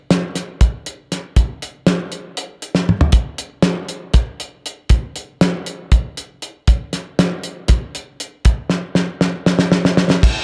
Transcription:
0.11 snare, closed hi-hat
0.35 snare, closed hi-hat
0.61 kick, closed hi-hat
0.86 closed hi-hat
1.12 snare, closed hi-hat
1.36 kick, closed hi-hat
1.62 closed hi-hat
1.87 snare, closed hi-hat
2.12 closed hi-hat
2.37 closed hi-hat
2.62 closed hi-hat
2.75 snare
2.89 mid tom
3.01 floor tom
3.12 kick, closed hi-hat
3.38 closed hi-hat
3.62 snare, closed hi-hat
3.89 closed hi-hat
4.14 kick, snare, closed hi-hat
4.40 closed hi-hat
4.66 closed hi-hat
4.89 kick, closed hi-hat
5.16 closed hi-hat
5.41 snare, closed hi-hat
5.66 closed hi-hat
5.92 kick, closed hi-hat
6.17 closed hi-hat
6.42 closed hi-hat
6.67 kick, closed hi-hat
6.93 snare, closed hi-hat
7.19 snare, closed hi-hat
7.43 closed hi-hat
7.68 kick, snare, closed hi-hat
7.95 closed hi-hat
8.20 closed hi-hat
8.45 kick, closed hi-hat
8.70 snare
8.95 snare
9.21 snare
9.46 snare
9.59 snare
9.72 snare
9.85 snare
9.97 snare
10.10 snare
10.23 kick, crash

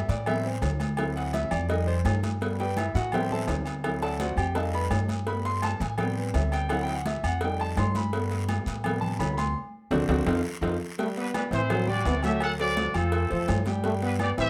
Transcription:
0.08 A2 D5, cowbell, high conga, short guiro
0.26 G3 B3 C4 E5, cowbell, high conga, low conga, low agogo, long guiro
0.44 C5, high conga
0.61 D2, cowbell, high conga, low timbale, low agogo, short guiro
0.80 cowbell, high conga, low agogo, short guiro
0.97 F#3 C4 E4, cowbell, high conga, low agogo, long guiro
1.16 F#5, cowbell, high conga
1.33 E5, cowbell, high conga, low timbale, low agogo, short guiro
1.51 F2 D5, high conga, low agogo, short guiro
1.69 G3 A3 D#4 D#5, cowbell, high conga, long guiro
1.87 C5, high conga, low agogo
2.05 G2, cowbell, high conga, low timbale, low agogo, short guiro
2.23 cowbell, high conga, short guiro
2.41 G3 A3 B3, cowbell, high conga, long guiro
2.59 G4 B4 D5 G5, cowbell, high conga
2.77 E4 E5, cowbell, high conga, low timbale, low agogo, short guiro
2.94 A2 F#4 F#5, cowbell, high conga, short guiro
3.12 G3 B3 C4 G4 C5 E5 G5, cowbell, high conga, low conga, low agogo, long guiro
3.30 A4 C5 E5 A5, high conga, low conga
3.48 D2, cowbell, high conga, low timbale, low agogo, short guiro
3.65 cowbell, low agogo, short guiro
3.84 F#3 C4 E4, cowbell, high conga, low agogo, long guiro
4.02 A4 D5 F#5 A5, cowbell, high conga
4.20 F#4 C5 D5 F#5, cowbell, high conga, low timbale, low agogo, short guiro
4.37 F2 G4 G5, high conga, low agogo, short guiro
4.55 G3 A3 D#4 A4 D#5 F5 A5, cowbell, high conga, long guiro
4.73 B4 B5, high conga, low agogo
4.90 G2, cowbell, high conga, low timbale, low agogo, short guiro
5.08 cowbell, high conga, short guiro
5.27 G3 A3 B3 B5, cowbell, high conga, long guiro
5.45 C6, cowbell, high conga
5.62 A5, cowbell, high conga, low timbale, low agogo, short guiro
5.80 A2 G#5, cowbell, high conga, short guiro
5.98 G3 B3 C4 G5, cowbell, high conga, low conga, low agogo, long guiro
6.16 B4, high conga
6.34 D2 E5, cowbell, high conga, low timbale, low agogo, short guiro
6.52 G5, cowbell, low agogo, short guiro
6.69 F#3 C4 E4 F#5, cowbell, high conga, low agogo, long guiro
6.83 G5
6.88 cowbell, high conga
6.94 F#5
7.06 E5, cowbell, high conga, low timbale, low agogo, short guiro
7.23 F2 F#5, high conga, low agogo, short guiro
7.41 G3 A3 D#4 G5, cowbell, high conga, long guiro
7.59 A5, high conga, low agogo
7.76 G2 C6, cowbell, high conga, low timbale, low agogo, short guiro
7.95 B5, cowbell, high conga, short guiro
8.13 G3 A3 B3, cowbell, long guiro
8.31 cowbell, high conga
8.49 cowbell, high conga, low timbale, low agogo, short guiro
8.66 A2, cowbell, high conga, short guiro
8.84 C3 G3 B3, cowbell, high conga, low conga, low agogo, long guiro
9.01 A5, high conga, low conga
9.19 D2 B5, cowbell, high conga, low timbale, low agogo, short guiro
9.33 B5
9.37 C6, cowbell, high conga, low agogo, short guiro
9.91 D2 C4 D4 F#4, cowbell, low conga, high timbale, long guiro
10.08 D2 C4 D4 F#4, cowbell, low conga, high timbale, long guiro
10.26 F2 C4 D#4 F4, cowbell, low conga, high timbale, long guiro
10.61 F2 C4 D#4 F4, cowbell, low conga, high timbale, long guiro
10.98 G3 A3 G4 G5, cowbell, high conga
11.17 B3 D4 B4, cowbell, high conga
11.34 B3 D4 B4 D5, cowbell, high conga, low timbale, low agogo, short guiro
11.51 A2 E3 C4 E4 C5 E5, cowbell, high conga, short guiro
11.70 F#3, cowbell, high conga, low conga, low agogo, long guiro
11.87 G3 F#4 G4 D5 G5, high conga, low conga
12.05 D2 B3 C4 C5 E5, cowbell, high conga, low timbale, low agogo, short guiro
12.23 F#3 A3 F#4 G4 E5 F#5, cowbell, high conga, low agogo, short guiro
12.40 A4 F#5, cowbell, low agogo, long guiro
12.58 F#3 A3 F#4 A4 C5 D5, cowbell, high conga
12.77 cowbell, high conga, low timbale, low agogo, short guiro
12.94 F2 F3 C4 F4 A4 F5, high conga, low agogo, short guiro
13.12 cowbell, high conga, long guiro
13.30 F2 F3 A3 A4 C5, high conga, low agogo
13.48 G2, cowbell, high conga, low timbale, low agogo, short guiro
13.65 G3 G4 G5, cowbell, high conga, short guiro
13.84 G3 A3 G4 G5, cowbell, high conga, long guiro
14.01 B3 D4 B4, cowbell, high conga
14.19 B3 G4 B4 D5, cowbell, high conga, low timbale, low agogo, short guiro
14.37 A2 E3 C4 G4 C5 E5, cowbell, high conga, short guiro

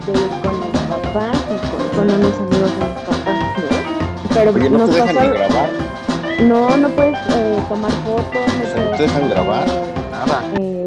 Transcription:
Already playing: D3
0.00 muted upright bass stroke
0.14 G2 G3 B3 F4 A#5, kick, snare, hi-hat pedal
0.29 B3 F4 G5, muted upright bass stroke, snare
0.44 F2 G3 A3 D#4 C6, kick, snare
0.51 snare
0.59 F5, snare
0.73 D#2 D#3 A3 C4 F4 D#5, kick, snare, hi-hat pedal
0.89 C4 F4 C5, muted upright bass stroke, snare
1.03 C2 A2 F5, kick, snare
1.18 muted upright bass stroke, snare
1.33 D2 A#2, kick, snare, hi-hat pedal
1.46 D5, muted upright bass stroke, snare
1.50 D#5
1.55 snare
1.63 C2 C3, kick, snare
1.77 E3 A#3 D4 C5, snare
1.92 A#1 E3 A#3 C4 E4, kick, hi-hat pedal
2.07 C4 E4 D#5, muted upright bass stroke, snare
2.21 G1 G2 E3 A#3 D4 C5, kick, snare
2.36 muted upright bass stroke
2.51 A1 E3 A#3 C4 E4, kick, snare, hi-hat pedal
2.66 C4 E4, muted upright bass stroke, snare
2.80 C2 C3 C5 E5 G5, kick, snare
2.95 C5 E5 G5, snare
3.03 snare
3.10 E2 E3 A#3 C4 E4 C5 E5 G5, snare, hi-hat pedal
3.25 C4 E4 A#4 C5 E5 G5, muted upright bass stroke, snare
3.34 snare
3.40 G2 C5 E5 G5, kick, snare
3.55 C5 E5 G5, snare
3.63 snare
3.69 E2 E3 A#3 C4 E4 G4 C5 E5 G5, snare, hi-hat pedal
3.84 C4 D#4 E4 C5 E5 G5, snare
3.93 snare
3.99 F2 F4 C5 F5 A5, kick, snare
4.15 C5 F5 A5, snare
4.23 snare
4.29 D#2 D#3 A3 C4 F4 C5 F5 A5, snare, hi-hat pedal
4.44 C4 F4 C5 F5 A5, snare
4.60 G2 A2 C5 F5 A5, kick, snare
4.76 C5 F5 A5, snare
4.84 snare
4.90 A2 A#2 C5 F5 A5, snare, hi-hat pedal
5.05 G4 C5 F5 C6, snare
5.12 snare
5.19 C2 C3 A4 C5 E5 G5, kick, snare
5.34 C5 D5 E5 G5, muted upright bass stroke, snare
5.42 snare
5.49 D2 E3 A#3 C4 E4 C5 E5 G5, snare, hi-hat pedal
5.64 C4 E4 C5 D5 E5 G5, snare
5.72 snare
5.79 C2 G2 C5 E5 G5, kick, snare
5.93 C5 E5 G5, muted upright bass stroke, snare
6.01 snare
6.08 A#1 E3 A#3 C4 E4 C5 E5 G5, snare, hi-hat pedal
6.23 C4 E4 C5 E5 G5, snare
6.31 snare
6.38 G1 C3 C5 E5 G5, kick, snare
6.53 C5 E5 G5, snare
6.61 snare
6.68 A1 E3 A#3 C4 E4 C5 D5 E5 G5, snare, hi-hat pedal
6.83 C4 E4 C5 E5 G5, muted upright bass stroke, snare
6.98 G2 C5 D5 E5 A5, kick, snare
7.13 C5 E5 G5, snare
7.21 snare
7.28 C2 E3 A#3 C4 E4 C5 E5 G5, snare, hi-hat pedal
7.43 C4 E4 C5 E5 G5, muted upright bass stroke, snare
7.51 snare
7.57 F2 C5 F5 A5, kick, snare
7.72 C5 F5 A5, snare
7.81 snare
7.87 D#2 D#3 A3 C4 F4 C5 F5 A5, snare, hi-hat pedal
8.02 C4 F4 C5 F5 A5, muted upright bass stroke, snare
8.17 F2 C3 C5 F5 A5, kick, snare
8.32 G4 C5 F5 A5, muted upright bass stroke, snare
8.40 snare
8.46 G2 D#3 A3 C4 F4 C5 F5, snare, hi-hat pedal
8.62 C4 F4 C5 F5 A5, snare
8.76 F2 A2 C5 D#5 F5 A5, kick, snare
8.91 C5 F5 A5, muted upright bass stroke, snare
8.99 snare
9.05 F2 D#3 A3 C4 F4 C5 F5 A5, snare, hi-hat pedal
9.21 C4 F4 C5 F5 G5 C6, muted upright bass stroke, snare
9.29 snare
9.35 D#2 A2 C5 F5 A5, kick, snare
9.51 C5 F5 A5, snare
9.59 snare
9.66 D2 A#2 C5 F5 A5, snare, hi-hat pedal
9.81 C5 F5 A5, snare
9.95 C2 C3 C5 E5 G5, kick, snare
10.11 C5 E5 G5, snare
10.19 snare
10.25 A1 E3 A#3 C4 E4 C5 E5 G5, snare, hi-hat pedal
10.40 C4 E4 C5 E5 G5, muted upright bass stroke, snare

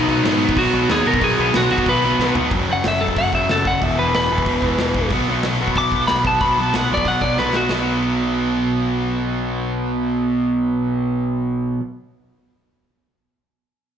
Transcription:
Already playing: B2 D#3 F#3 B3 D#4
0.07 B1 B2 F#3 B3, crash
0.23 G#2 B2 F#3 B3, snare, crash
0.39 B2 F#3 B3, crash
0.49 kick
0.54 B1 B2 D#3 F#3 B3 D#4, kick, crash
0.58 F#4
0.72 B1 B2 F#3 B3, crash
0.88 D#2 B2 F#3 B3 G#4, snare, crash
1.05 B2 F#3 B3 A#4, crash
1.14 kick
1.20 B1 B2 D#3 F#3 B3 D#4, kick, crash
1.24 G#4
1.38 B1 B2 F#3 B3, crash
1.54 B1 B2 F#3 B3 F#4, snare, crash
1.71 B1 B2 F#3 B3 F#4, crash
1.78 kick
1.85 B1 B2 D#3 F#3 B3 D#4, kick, crash
1.89 B3 B4
2.02 B1 B2 F#3 B3, crash
2.19 B1 B2 F#3, snare
2.24 B3
2.35 B1 B2 F#3 B3, floor tom
2.51 F#1 F#2, kick, open hi-hat
2.55 C#3 F#3
2.69 F#1 F#2 C#3 F#3
2.73 F#5
2.84 F#1 F#2 C#3 F#3, snare, open hi-hat
2.88 E5
3.01 F#1 F#2 C#3 F#3 A4
3.08 kick
3.17 F#1 F#2 C#3 F#3 F#5, kick, open hi-hat
3.33 F#1 F#2 C#3 F#3 E5, kick
3.49 F#1 F#2 C#3 F#3 A4, snare, open hi-hat
3.65 F#2 C#3 F#3 F#5, kick
3.82 E1 E2 B2 E3 E5, kick, open hi-hat
3.99 E1 E2 B2 E3 B4
4.14 E1 E2 B2 E3 B4, snare, open hi-hat
4.31 E1 E2 B2 E3
4.38 kick
4.46 E1 E2 B2 E3, kick, open hi-hat
4.62 E1 E2 B2 E3, kick
4.78 E1 E2 B2 E3, snare, open hi-hat
4.94 B2 E3, kick
4.99 E2
5.10 B1 B2 F#3, kick, open hi-hat
5.14 B3
5.28 B1 B2 F#3 B3
5.43 B1 B2 F#3, snare, open hi-hat
5.47 B3
5.61 B1 B2 F#3 B3
5.68 kick
5.76 B1 B2 F#3 B3 D6, kick, open hi-hat
5.92 B1 F#3 B3, kick
5.96 B2
6.07 B2 B5, snare, open hi-hat
6.12 B1 F#3 B3
6.25 B2 F#3 B3 A5, kick
6.40 B1 B2 F#3 B3 B5, kick, open hi-hat
6.58 B1 B2 F#3 B3 A5
6.73 B1 B2 F#3 B3 F#5, snare, open hi-hat
6.91 B1 B2 F#3 B3 D5
6.97 kick
7.05 B1 B2 F#3 B3 F#5, kick, open hi-hat
7.21 B1 B2 F#3 B3 D5, kick
7.37 B1 B2 F#3 B3 B4, snare
7.53 B2 F#3 B3 F#4, snare
7.69 B1 B2 F#3, snare, crash
7.74 B3

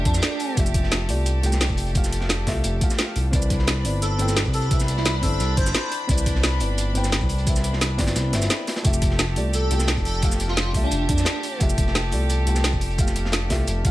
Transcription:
Already playing: A3 F4 G4 A4 D5 E5 F5 G5, downlifter
0.05 F2 D4, kick, closed hi-hat
0.14 snare, shaker
0.22 D4, snare, closed hi-hat, shaker
0.39 closed hi-hat, open hi-hat
0.55 F1 A3 F4 G4, kick, closed hi-hat, shaker
0.59 E5
0.66 shaker
0.74 kick, closed hi-hat
0.83 snare
0.92 snare, closed hi-hat, shaker
1.08 C2 A3 F4 G4 D5, closed hi-hat, open hi-hat
1.26 closed hi-hat, shaker
1.41 C2 A3 F4 G4 G5, closed hi-hat
1.52 snare, shaker
1.60 snare, closed hi-hat, shaker
1.69 F1, kick, closed hi-hat
1.77 closed hi-hat, open hi-hat
1.86 closed hi-hat
1.93 A3 F4 G4 F5, kick, closed hi-hat, shaker
2.04 snare, shaker
2.12 closed hi-hat
2.21 snare
2.29 snare, closed hi-hat, shaker
2.46 C2 A3 F4 G4 E5, kick, snare, closed hi-hat, open hi-hat
2.64 F1, closed hi-hat, shaker
2.80 A3 F4 G4 F5, kick, closed hi-hat
2.90 snare, shaker
2.99 snare, closed hi-hat, shaker
3.16 C2, closed hi-hat, open hi-hat
3.31 C2 C4 D4 E4 B4 D5 B5, kick, closed hi-hat, shaker
3.42 shaker
3.50 kick, closed hi-hat
3.59 snare
3.67 snare, closed hi-hat, shaker
3.84 G1 C4 E4 B4 D5, closed hi-hat, open hi-hat
4.02 A4, closed hi-hat, shaker
4.17 G1 C4 E4 B4 G5, closed hi-hat
4.28 snare, shaker
4.36 snare, closed hi-hat, shaker
4.45 C2, kick, closed hi-hat
4.53 A4, closed hi-hat, open hi-hat
4.62 closed hi-hat
4.69 C4 E4 B4 E5, kick, closed hi-hat, shaker
4.80 snare, shaker
4.88 closed hi-hat
4.97 E4, snare
5.06 snare, closed hi-hat, shaker
5.21 G1 C4 E4 A4 C5 D5, kick, closed hi-hat, open hi-hat
5.40 C2, closed hi-hat, shaker
5.57 G1 C5, kick, closed hi-hat
5.66 snare, shaker
5.75 snare, closed hi-hat, shaker
5.92 closed hi-hat, open hi-hat
6.07 C2 C4 E4 B4 D5, kick, closed hi-hat, shaker
6.18 shaker
6.26 kick, closed hi-hat
6.35 snare
6.43 snare, closed hi-hat, shaker
6.59 G1 C4 E4 B4 D5, closed hi-hat, open hi-hat
6.78 closed hi-hat, shaker
6.93 G1 C4 E4 B4 G5, closed hi-hat
7.04 snare, shaker
7.12 snare, closed hi-hat, shaker
7.21 C2, kick, closed hi-hat
7.29 closed hi-hat, open hi-hat
7.38 closed hi-hat
7.45 C4 E4 B4 E5, kick, closed hi-hat, shaker
7.56 snare, shaker
7.64 closed hi-hat
7.73 snare
7.81 snare, closed hi-hat, shaker
7.97 G1 C4 E4 B4 D5, kick, snare, closed hi-hat, open hi-hat
8.07 snare, closed hi-hat, shaker
8.16 C2, snare, closed hi-hat, shaker
8.31 G1 C4 E4 B4 E5, snare, closed hi-hat, shaker
8.42 snare, closed hi-hat, shaker
8.50 snare, closed hi-hat, shaker
8.67 snare, closed hi-hat, open hi-hat
8.76 snare, closed hi-hat
8.83 F1 A3 F4 G4 A4 E5, kick, closed hi-hat, shaker
8.93 shaker
9.02 kick, closed hi-hat
9.10 snare
9.19 snare, closed hi-hat, shaker
9.35 C2 A3 F4 G4 D5, closed hi-hat, open hi-hat
9.54 A4, closed hi-hat, shaker
9.69 C2 A3 F4 G4 G5, closed hi-hat
9.79 snare, shaker
9.88 snare, closed hi-hat, shaker
9.97 F1, kick, closed hi-hat
10.05 A4, closed hi-hat, open hi-hat
10.14 closed hi-hat
10.21 A3 F4 G4 F5, kick, closed hi-hat, shaker
10.31 snare, shaker
10.40 closed hi-hat
10.48 F4, snare
10.57 snare, closed hi-hat, shaker
10.72 C2 A3 F4 G4 E5, kick, closed hi-hat, open hi-hat
10.83 D4
10.91 F1, closed hi-hat, shaker
11.09 F2 D4, kick, closed hi-hat
11.18 snare, shaker
11.25 D4, snare, closed hi-hat, shaker
11.43 closed hi-hat, open hi-hat
11.59 F1 A3 F4 G4 E5, kick, closed hi-hat, shaker
11.69 shaker
11.78 kick, closed hi-hat
11.87 snare
11.95 snare, closed hi-hat, shaker
12.11 C2 A3 F4 G4 D5, closed hi-hat, open hi-hat
12.30 closed hi-hat, shaker
12.45 C2 A3 F4 G4 G5, closed hi-hat
12.55 snare, shaker
12.64 snare, closed hi-hat, shaker
12.73 F1, kick, closed hi-hat
12.81 closed hi-hat, open hi-hat
12.90 closed hi-hat
12.97 A3 F4 G4 F5, kick, closed hi-hat, shaker
13.07 snare, shaker
13.16 closed hi-hat
13.25 snare
13.32 snare, closed hi-hat, shaker
13.49 C2 A3 F4 G4 E5, kick, snare, closed hi-hat, open hi-hat
13.67 F1, closed hi-hat, shaker
13.83 A3 F4 G4 F5, kick, closed hi-hat

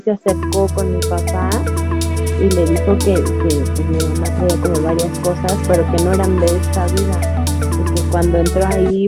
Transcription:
0.28 E2 D3 G3 B3 E4, cabasa
0.43 E4
0.53 open hi-hat, cabasa
0.68 cabasa
0.77 A4, cabasa
0.92 A4
1.02 A4, open hi-hat, cabasa
1.18 cabasa
1.27 E5, cabasa
1.42 B3
1.52 D4, open hi-hat, cabasa
1.66 A4, cabasa
1.76 E4, cabasa
1.91 E4
2.01 open hi-hat, cabasa
2.16 A4, cabasa
2.27 A4, cabasa
2.51 A4, open hi-hat, cabasa
2.66 D5, cabasa
2.76 B4 E5, cabasa
2.90 B3
3.00 D4, open hi-hat, cabasa
3.15 A4, cabasa
3.25 E4 A4, cabasa
3.40 E4 A4
3.50 open hi-hat, cabasa
3.66 cabasa
3.76 cabasa
4.00 A4, open hi-hat, cabasa
4.15 cabasa
4.25 D4 E5, cabasa
4.40 B3
4.49 D4, open hi-hat, cabasa
4.64 A4, cabasa
4.74 E4, cabasa
4.89 E4
4.99 open hi-hat, cabasa
5.14 cabasa
5.24 cabasa
5.49 A4, open hi-hat, cabasa
5.64 cabasa
5.73 E5, cabasa
5.88 B3
5.98 D4, open hi-hat, cabasa
6.13 A4, cabasa
6.23 E4, cabasa
6.38 E4
6.47 open hi-hat, cabasa
6.63 cabasa
6.73 cabasa
6.88 cabasa
6.97 A4, open hi-hat, cabasa
7.13 cabasa
7.22 E5, cabasa
7.37 B3
7.47 D4, open hi-hat, cabasa
7.62 A4, cabasa
7.71 E4, cabasa
7.86 E4, cabasa
7.97 open hi-hat, cabasa
8.12 cabasa
8.21 D2 F#3 A3 F#4, cabasa
8.46 A4, open hi-hat, cabasa
8.61 cabasa
8.71 A4 E5, cabasa
8.86 B3 A4

